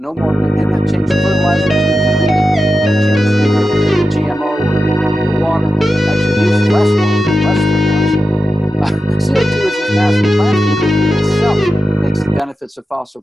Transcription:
0.17 G#1 B3 D#4 F#4 A#4
1.05 G#1
1.11 C#5
1.64 G#1
1.71 D#5
1.94 G#1
2.29 F#5
2.58 D#5
2.82 G#2
2.87 C#5
3.17 B4
3.45 G#4
3.69 G#1 D#4 F#4 B4 A#5
4.60 G#1
5.18 G#1
5.47 G#1
5.81 B4
6.36 G#2
6.70 G#4
6.98 F#4
7.24 G#1 D#4 F#4 B4 A#5
7.28 D#4
7.57 D#4
8.13 G#1
8.72 G#1
9.01 G#1
9.36 B4
9.89 G#2
10.25 G#4
10.53 F#4
10.76 G#1 D#4 F#4 A#4 B4
10.83 D#4
11.11 G#4
11.65 G#1
12.25 G#1

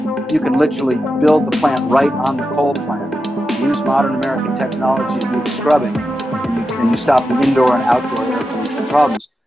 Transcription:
Already playing: A2 E3 A3 C4 E4 C5 A5 B5, riser
0.05 A3 C4 A4
0.17 A3, cross-stick
0.29 A3, closed hi-hat
0.42 A3 B3
0.54 A3, cross-stick
0.66 A3
0.79 A3, closed hi-hat
0.91 A3, cross-stick
1.03 A3 C4
1.16 A3
1.28 A3 B3, cross-stick, closed hi-hat
1.40 A3
1.52 A3, snare
1.65 A3 C4, cross-stick
1.77 A3, closed hi-hat
1.89 A3
2.01 G#3 D4 E4 B4 E5 G#5, cross-stick
2.14 G#3
2.26 G#3, closed hi-hat
2.38 G#3 D4, cross-stick
2.51 G#3
2.63 G#3
2.70 G#5
2.75 G#3 B3, cross-stick, closed hi-hat
2.88 G#3
3.00 G#3
3.12 G#3 D4, cross-stick
3.24 G#3, closed hi-hat
3.37 G#3 D4
3.49 G#3, cross-stick, snare
3.61 G#3 D4
3.74 G#3, closed hi-hat
3.86 G#3, cross-stick
3.98 G#3 D4 D5
4.11 G#3
4.23 G#3, cross-stick, closed hi-hat
4.35 G#3 B3
4.47 G#3
4.60 G#3, cross-stick
4.72 G#3, closed hi-hat
4.84 G#3
4.97 G#3 C4, cross-stick
5.09 G#3
5.21 G#3 B3, closed hi-hat
5.34 G#3, cross-stick
5.46 G#3, snare
5.58 G#3
5.70 G#3, cross-stick, closed hi-hat
5.83 G#3
5.95 A3 C4 C5, kick, mid tom
6.07 C4
6.15 A5
6.20 A3, cross-stick, closed hi-hat
6.32 A3 C4, mid tom
6.44 C4, kick
6.57 A3, cross-stick
6.69 A3, closed hi-hat, mid tom
6.81 C4
6.93 A3, kick, cross-stick
7.06 A3 C4, mid tom
7.18 C4, closed hi-hat
7.30 A3 C4, cross-stick
7.43 A3, kick, snare, mid tom
7.55 C4
7.67 A3, cross-stick, closed hi-hat
7.79 A3, mid tom
7.92 C4 A4, kick
8.04 A3, cross-stick
8.16 A3, closed hi-hat, mid tom
8.29 B3 C4
8.41 A3, kick, cross-stick
8.53 A3, mid tom
8.65 C4, closed hi-hat
8.78 A3, cross-stick
8.90 A3 C4, kick, mid tom
9.02 C4

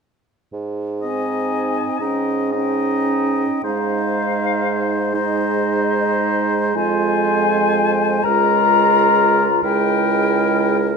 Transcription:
0.53 G#2
1.00 C4 D#4 D#5
1.04 G#5
2.00 G#2 C#4 D#4 D#5 G5
2.52 C#4 D#4 D#5
2.57 G5
3.63 G#2 G#3 D#4 C5 F5
5.14 G#3 D#4 C5 D#5
6.74 F2 G#3 F4 C5 G#5
8.23 C#2 G#3 F4 A#4 A#5
9.62 C#2 G#3 E4 A#4 G5

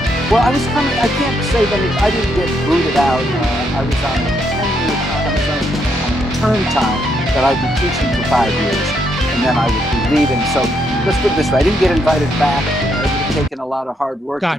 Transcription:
0.05 E1 E2 B2 E3 E5, kick, open hi-hat
0.18 B4
0.28 A1 E2 B2 G4, kick
0.37 E4
0.43 F4, kick
0.54 E1 E2 B2 G4, open hi-hat
0.66 A4
0.77 E1 E2 B2 E3 B4
0.91 D5
1.02 G1 G2 D3 G3 C5, snare, open hi-hat
1.17 E4
1.26 G1 G2 D3 G4
1.39 B4
1.50 F1 F2 C3 F3 C5, kick, open hi-hat
1.64 B4
1.74 F1 F2 C3 A4
1.91 G#4
1.98 E1 E2 B2 E3 G4, kick, open hi-hat
2.22 E1 E2 B2, kick
2.36 kick
2.46 E1 E2 B2, open hi-hat
2.70 E1 E2 B2 E3
2.94 E1 E2 B2, snare, open hi-hat
2.99 E3
3.18 D2 E2 B2
3.42 E1 E2 B2 E3, kick, open hi-hat
3.67 G1 E2 B2
3.91 E1 E2 B2 E3, kick, open hi-hat
4.15 A1 E2 B2 F5, kick
4.26 D#5, kick
4.40 E1 E2 B2 E5, open hi-hat
4.51 G5
4.63 E1 E2 B2 E3 B5
4.76 A5
4.88 G1 G2 D3 G3 G5, snare, open hi-hat
5.00 F5
5.12 G1 G2 D3 E5
5.26 D#5
5.35 G1 G2 D3 G3, kick, snare
5.40 D5
5.60 G1 G2 D3, snare
5.74 snare
5.84 E1 E2 B2 E3, kick, crash
6.08 E1 E2 B2, kick
6.21 kick
6.31 E1 E2 B2, open hi-hat
6.55 E1 E2 B2 E3
6.68 A#5
6.79 E1 E2 B2 E3 B5, snare, open hi-hat
6.93 C6
7.04 D2 E2 B2 B5
7.14 A5
7.18 F5
7.26 E1 E2 B2 E3 E5, kick, open hi-hat
7.38 G5
7.51 G1 E2 B2 A5
7.64 F#5
7.76 E1 E2 B2 E3 G5, kick, open hi-hat
7.89 F5
7.99 A1 E2 B2 E5, kick
8.13 D5, kick
8.23 E1 E2 B2 E5, open hi-hat
8.37 G4
8.47 E1 E2 B2 E3 B4
8.58 E5
8.70 G1 G2 D3 G3 D5, snare, open hi-hat
8.79 C5
8.88 D5
8.95 G1 G2 D3 E5
9.06 D5
9.18 F1 F2 C3 F3 C5, kick, open hi-hat
9.28 F5
9.42 D#2 F2 C3 A5
9.55 C6
9.67 E1 E2 B2 E3 B5, kick, open hi-hat
9.80 G5
9.92 E1 E2 B2 A5, kick
10.05 F5, kick
10.15 E1 E2 B2 G5, open hi-hat
10.38 E2 B2 E3
10.43 E1
10.64 E1 E2 B2 E3, snare, open hi-hat
10.87 D2 E2 B2
11.11 E1 E2 B2 E3, kick, open hi-hat
11.36 G1 E2 B2
11.59 E1 E2 B2 E3, kick, open hi-hat
11.84 A1 E2 B2, kick
11.97 kick
12.08 E1 E2 B2, open hi-hat
12.31 A1 E2 B2 E3
12.56 G1 G2 D3 G3, high tom
12.68 D#5
12.79 G1 G2 D3 E5, mid tom
12.91 F5, mid tom
13.03 G1 G2 D3 G3 G5, kick, snare
13.28 G1 G2 D3, snare
13.41 floor tom

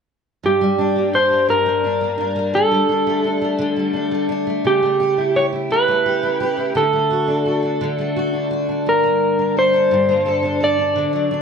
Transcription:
0.43 G2 G4
0.61 G3
0.78 D4
0.96 A#3
1.13 D4 C5
1.30 A#3
1.48 G2 A#4
1.66 G3
1.84 D4
2.01 A#3
2.18 D4
2.36 A#3
2.54 D3 A4
2.71 G3
2.89 D4
3.07 A3
3.24 D4
3.41 A3
3.59 D3
3.76 G3
3.93 D4
4.11 A3
4.29 D4
4.47 A3
4.65 C#3 G4
4.82 A3
5.00 G4
5.18 E4
5.36 G4 C#5
5.53 E4
5.70 C#3 B4
5.88 A3
6.06 G4
6.23 E4
6.40 G4
6.57 E4
6.75 D3 A4
6.93 A3
7.10 F#4
7.28 D4
7.46 F#4
7.63 D4
7.81 D3
7.98 A3
8.16 F#4
8.33 D4
8.51 F#4
8.69 D4
8.86 G2 A#4
9.03 A#3
9.39 D4
9.57 A4 C5
9.73 D4
9.91 G2
10.09 A#3
10.26 A4
10.42 D4
10.60 A4 D5
10.78 D4
10.96 D3
11.13 F#3
11.31 D4

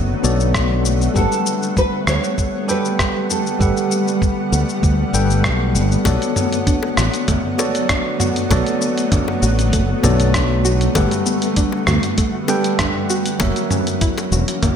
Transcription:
Already playing: F#1 D3 F#3 A3 B3 F#4 A4 C#5 D5 F#5
0.23 B1 B3 F#4 A4 C#5 D5, shaker
0.40 shaker
0.55 kick, cross-stick, shaker
0.85 shaker
1.02 shaker
1.14 G1 G3 B3 G4 A4 B4 F#5, kick, shaker
1.18 A4
1.32 shaker
1.47 shaker
1.63 shaker
1.77 B4, kick, shaker
2.07 D2 C#5, cross-stick, shaker
2.24 shaker
2.38 kick, shaker
2.68 G3 G4 A4 B4 G5, shaker
2.85 shaker
2.99 kick, cross-stick, shaker
3.30 A4, shaker
3.47 shaker
3.59 G1 G3 G4 A4 B4 F#5, kick, shaker
3.77 shaker
3.92 shaker
4.08 shaker
4.22 kick, shaker
4.52 D2, shaker
4.69 shaker
4.83 D2, kick, shaker
5.13 G1 G3 G4 A4 B4 G5, shaker
5.30 shaker
5.44 B1, kick, cross-stick, shaker
5.75 G1, shaker
5.92 shaker
6.04 B1 D3 F#3 A3 B3 F#4 A4 C#5 D5, kick, closed hi-hat, high bongo, shaker
6.22 closed hi-hat, shaker
6.36 B3, mid tom, shaker
6.53 closed hi-hat, shaker
6.67 D4, kick, closed hi-hat, shaker
6.83 high bongo
6.97 A1 F#4, cross-stick, shaker
7.14 closed hi-hat, shaker
7.28 A3, kick, closed hi-hat, mid tom, shaker
7.58 B3 F#4 A4 C#5 D5, high bongo, shaker
7.75 closed hi-hat, shaker
7.89 D4, kick, cross-stick, closed hi-hat, shaker
8.20 F#4, mid tom, shaker
8.36 closed hi-hat, shaker
8.49 B1 A3 B3 F#4 A4 C#5 D5, kick, closed hi-hat, high bongo, shaker
8.67 closed hi-hat, shaker
8.81 B3, shaker
8.98 closed hi-hat, shaker
9.12 D4, kick, closed hi-hat, mid tom, shaker
9.28 high bongo
9.42 A1 F#4, shaker
9.59 closed hi-hat, shaker
9.73 F#1 A3, kick, closed hi-hat, shaker
10.03 B1 B3 F#4 A4 C#5 D5, mid tom, high bongo, shaker
10.20 closed hi-hat, shaker
10.34 D4, kick, cross-stick, closed hi-hat, shaker
10.65 F#4, shaker
10.81 closed hi-hat, shaker
10.94 G1 G3 A3 G4 A4 B4 F#5, kick, closed hi-hat, mid tom, high bongo, shaker
11.11 closed hi-hat, shaker
11.26 B3, shaker
11.42 closed hi-hat, shaker
11.56 D4, kick, closed hi-hat, shaker
11.72 high bongo
11.87 D2 F#4, cross-stick, mid tom, shaker
12.03 closed hi-hat, shaker
12.18 A3, kick, closed hi-hat, shaker
12.48 G3 B3 G4 A4 B4 G5, high bongo, shaker
12.64 closed hi-hat, shaker
12.79 D4, kick, cross-stick, closed hi-hat, mid tom, shaker
13.10 F#4, shaker
13.26 closed hi-hat, shaker
13.39 F#1 E3 F#3 A#3 C#4 F#4 A#4 C#5 E5, kick, closed hi-hat, high bongo, shaker
13.56 closed hi-hat, shaker
13.70 C#4, mid tom, shaker
13.87 closed hi-hat, shaker
14.01 E4, kick, closed hi-hat, shaker
14.18 closed hi-hat, high bongo, shaker
14.32 E1 F#4, shaker
14.48 closed hi-hat, shaker
14.63 A#3, kick, closed hi-hat, mid tom, shaker

